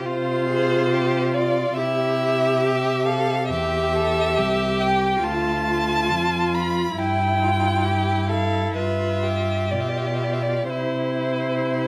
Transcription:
0.03 cello C3, viola F4, violin F4 C5
0.48 violin G#4
0.91 violin G4
1.34 violin F4 D5
1.76 cello C3, violin E4 E5, viola G4
2.64 violin G4
3.06 violin A4 F5
3.49 cello E2, viola G4, violin G4 E5
3.95 violin A4
4.38 cello C2, violin G4
4.80 violin G5
5.23 cello D2, violin F4 A5, viola F4
5.67 violin F4
6.10 cello F2
6.54 violin B5
6.97 cello G2, violin E4 G5, viola E4
7.42 violin F4
7.85 violin G4
8.29 violin A4 F5
8.75 cello G2, viola F4, violin B4 E5
9.23 violin G4
9.71 cello B2, viola F4, violin D5
9.80 violin E5
9.88 violin D5
9.97 violin E5
10.07 violin D5
10.15 violin E5
10.24 violin D5
10.33 violin E5
10.42 violin D5
10.69 cello C3, violin E4 C5, viola E4
11.71 violin E4

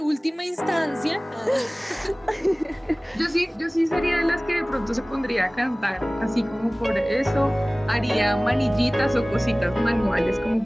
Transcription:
0.58 grand piano G#1 G#2 G#3 B3 D#4 F#4
3.91 grand piano C#2 C#3 G#3 C#4 E4 G#4
6.01 grand piano G#3 C#4 E4 A#4
6.85 lead electric guitar C#5
7.25 fingered electric bass G#1, grand piano G#2 G#3 B3 D#4 F#4, clean electric guitar G#2
7.68 clean electric guitar D#4
8.09 grand piano G#3 B3 D#4 F#4, clean electric guitar B3, lead electric guitar D#5
8.51 fingered electric bass G#1, clean electric guitar G#4
8.93 clean electric guitar F#3, grand piano G#3 B3 D#4 G#4, lead electric guitar C#5
9.34 fingered electric bass B1, clean electric guitar D#4
9.76 grand piano G#3 B3 D#4 G#4, clean electric guitar G#4
10.17 clean electric guitar D#4, lead electric guitar B4

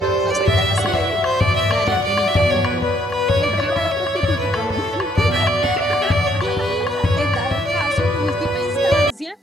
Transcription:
0.00 bouzouki G2 D3 A3 G4, violin C5, accordion C5, five-string banjo C5, bodhran
0.30 bouzouki D3 A3 G4, violin D5, accordion D5, five-string banjo D5
0.36 five-string banjo D5
0.41 five-string banjo D5
0.47 bouzouki B2 G3 E4 F#4, violin E5, accordion E5, five-string banjo E5, bodhran
0.77 accordion F#5, violin F#5, five-string banjo F#5, bodhran
0.85 violin F#5, accordion F#5, five-string banjo F#5, bodhran
0.93 bouzouki B2 G3 E4 F#4, violin E5, accordion E5, five-string banjo E5, bodhran
1.24 violin C5, accordion C5, bodhran
1.40 bouzouki B2 D3 B3 F#4, violin D5, accordion D5, bodhran
1.56 violin E5, accordion E5
1.71 violin D5, accordion D5, bodhran
1.87 bouzouki B2 D3 B3 F#4, violin F#5, accordion F#5, bodhran
2.02 accordion D5, violin D5
2.17 bodhran
2.27 accordion E5, violin E5
2.34 bouzouki B2 D3 B3 F#4, accordion D5, violin D5, bodhran
2.50 accordion C#5, violin C#5
2.64 violin B4, accordion B4, bodhran
2.82 bouzouki B2 D3 B3 F#4, violin B4, accordion B4, bodhran
3.11 violin B4, accordion B4, bodhran
3.28 bouzouki A2 E3 C#4 E4, violin C#5, accordion C#5, bodhran
3.43 accordion D5, violin D5
3.58 violin C#5, accordion C#5, bodhran
3.75 bouzouki A2 E3 C#4 E4, accordion E5, violin E5, bodhran
3.90 accordion C#5, violin C#5
4.07 bodhran
4.14 accordion D5, violin D5
4.22 bouzouki A2 E3 C#4 E4, accordion C#5, violin C#5, bodhran
4.38 violin B4, accordion B4
4.53 violin A4, accordion A4, bodhran
4.68 bouzouki A2 E3 C#4 E4, accordion A4, violin A4, bodhran
4.93 violin C#5
5.00 violin B4, accordion B4, bodhran
5.16 bouzouki B2 D3 B3 F#4, violin D5, accordion D5, bodhran
5.32 violin E5, accordion E5
5.47 violin D5, accordion D5, bodhran
5.62 bouzouki B2 D3 B3 F#4, violin F#5, accordion F#5, bodhran
5.79 violin D5
5.93 bodhran
6.02 violin E5, accordion E5
6.09 bouzouki B2 D3 B3 F#4, violin D5, accordion D5, bodhran
6.26 violin C#5, accordion C#5
6.41 accordion B4, violin B4, bodhran
6.56 bouzouki B2 D3 B3 F#4, violin B4, accordion B4, bodhran
6.87 accordion B4, violin B4, bodhran
7.03 bouzouki A2 E3 C#4 E4, accordion C#5, violin C#5, bodhran
7.18 accordion D5, violin D5
7.33 accordion C#5, violin C#5, bodhran
7.50 bouzouki A2 E3 E4, accordion E5, violin E5, bodhran
7.66 accordion D5, violin D5
7.81 bodhran
7.91 violin C#5
7.97 bouzouki B2 D3 B3 F#4, accordion B4, violin B4, bodhran
8.28 bodhran
8.43 bouzouki B2 D3 B3 F#4, bodhran
8.74 accordion C#5, five-string banjo C#5, violin C#5
8.90 bouzouki B2 D3 B3 F#4, accordion D5, violin D5, five-string banjo D5, bodhran
9.05 accordion E5, five-string banjo E5

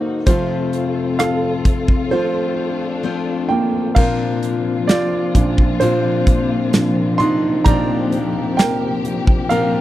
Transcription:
Already playing: grand piano D#3 F#3 A#3 D#4 F#4 A4 C5 D#5 F5, steel-string acoustic guitar D#3 A#3 D#4 F#4, string section A#3 D#4 F#4
0.26 steel-string acoustic guitar F2 C3 F3 A3 C4 F4, grand piano F3 C4 F4 C5, string section C4 F4 A4, kick, closed hi-hat
0.73 closed hi-hat
1.19 grand piano A4 F5, cross-stick, closed hi-hat
1.65 kick, closed hi-hat
1.88 kick
2.11 steel-string acoustic guitar F3 A3 C4 F4, string section D4, grand piano F4 C5
3.03 steel-string acoustic guitar F3 A3 C4 F4
3.49 grand piano A#3 G5
3.95 steel-string acoustic guitar A#2 F3 C4 D4 F4, string section C3 F3 A#3 C4 F4, grand piano A#4 F5, kick, crash
4.43 closed hi-hat
4.87 steel-string acoustic guitar F3 C4 D4 F4, grand piano F4 D5, snare, closed hi-hat
5.34 grand piano A#2 F3 D4, kick, closed hi-hat
5.58 kick
5.80 steel-string acoustic guitar A#2 F3 C4 D4 F4, grand piano F4 C5, closed hi-hat
6.27 kick, closed hi-hat
6.73 grand piano A#2 F3 D4, snare, closed hi-hat
7.18 steel-string acoustic guitar C4 D4 F4, grand piano D#4 C6, closed hi-hat
7.64 steel-string acoustic guitar A#2 F3 C4 D4 F4, grand piano A#2 F3 D4 D5 A#5, string section G4, kick, closed hi-hat
8.12 closed hi-hat
8.57 grand piano A#4 G5, snare, closed hi-hat
9.05 closed hi-hat
9.27 kick
9.49 steel-string acoustic guitar A#2 F3 C4 D4 F4, grand piano A#4 F5, closed hi-hat

